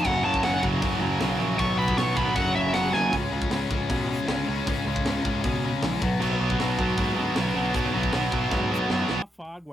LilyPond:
<<
  \new Staff \with { instrumentName = "Lead electric guitar" } { \time 4/4 \key cis \mixolydian \tempo 4 = 156 fis''8 a''8 fis''8 r2 r8 | cis'''8 b''8 cis'''8 b''8 fis''8 e''8 fis''8 gis''8 | r1 | r1 |
r1 | r1 | }
  \new Staff \with { instrumentName = "Distorted electric guitar" } { \clef bass \time 4/4 \key cis \mixolydian <fis, cis fis>8 <fis, cis fis>8 <fis, cis fis>8 <fis, cis fis>8 <fis, cis fis>8 <fis, cis fis>8 <fis, cis fis>8 <fis, cis fis>8 | <b, fis b>8 <b, fis b>8 <b, fis b>8 <b, fis b>8 <fis, cis fis>8 <fis, cis fis>8 <fis, cis fis>8 <fis, cis fis>8 | <cis gis cis'>8 <cis gis cis'>8 <cis gis cis'>8 <cis gis cis'>8 <cis gis cis'>8 <cis gis cis'>8 <cis gis cis'>8 <cis gis cis'>8 | <cis gis cis'>8 <cis gis cis'>8 <cis gis cis'>8 <cis gis cis'>8 <cis gis cis'>8 <cis gis cis'>8 <cis gis cis'>8 <b, fis b>8 |
<b, fis b>8 <b, fis b>8 <b, fis b>8 <b, fis b>8 <b, fis b>8 <b, fis b>8 <b, fis b>8 <b, fis b>8 | <b, fis b>8 <b, fis b>8 <b, fis b>8 <b, fis b>8 <b, fis b>8 <b, fis b>8 <b, fis b>8 <b, fis b>8 | }
  \new Staff \with { instrumentName = "Distorted electric guitar" } { \clef bass \time 4/4 \key cis \mixolydian <fis, cis fis>8 <fis, cis fis>8 <fis, cis fis>8 <fis, cis fis>8 <fis, cis fis>8 <fis, cis fis>8 <fis, cis fis>8 <fis, cis fis>8 | <b, fis b>8 <b, fis b>8 <b, fis b>8 <b, fis b>8 <fis, cis fis>8 <fis, cis fis>8 <fis, cis fis>8 <fis, cis fis>8 | r1 | r1 |
<b, fis b>8 <b, fis b>8 <b, fis b>8 <b, fis b>8 <b, fis b>8 <b, fis b>8 <b, fis b>8 <b, fis b>8 | <b, fis b>8 <b, fis b>8 <b, fis b>8 <b, fis b>8 <b, fis b>8 <b, fis b>8 <b, fis b>8 <b, fis b>8 | }
  \new Staff \with { instrumentName = "Distorted electric guitar" } { \clef bass \time 4/4 \key cis \mixolydian <fis, cis fis>4. <fis, cis fis>2~ <fis, cis fis>8 | <b, fis b>4. <b, fis b>8 <fis, cis fis>4. <fis, cis fis>8 | <cis gis cis'>2.~ <cis gis cis'>8 <cis gis cis'>8 | <cis gis cis'>2.~ <cis gis cis'>8 <b, fis b>8~ |
<b, fis b>2. <b, fis b>8 <b, fis b>8~ | <b, fis b>2. <b, fis b>8 r8 | }
  \new Staff \with { instrumentName = "Picked electric bass" } { \clef bass \time 4/4 \key cis \mixolydian fis,,8 fis,8 fis,,8 fis,,8 fis,,8 fis,,8 b,,8 ais,,8 | b,,8 b,,8 b,,8 b,,8 fis,,8 fis,,8 fis,,8 dis,8 | cis,8 cis,8 cis,8 cis,8 b,4 cis,8 cis,8 | cis,8 cis,8 cis,8 cis,8 b,4 ais,,8 b,,8 |
b,,8 b,,8 b,,8 b,,8 gis,4 b,,8 b,,8 | b,,8 b,,8 b,,8 b,,8 gis,4 fis,8 b,,8 | }
  \new DrumStaff \with { instrumentName = "Drums" } \drummode { \time 4/4 <cymc bd>8. bd16 <hho sn>8 bd8 <hho bd>4 <hho sn>4 | <hho bd>8. bd16 <hho sn>8 bd8 <hho bd>4 <hho sn>8 sn8 | <hho bd>8. bd16 <hho sn>8 bd8 <hho bd>4 <hho sn>4 | <hho bd>8. bd16 <hho sn>8 bd8 <hho bd>4 <hho sn>8 bd8 |
cymc8. bd16 <hho sn>8 bd8 <hho bd>4 <hho sn>4 | <hho bd>8. bd16 <hho sn>8 bd8 <bd sn>4 sn8 sn8 | }
>>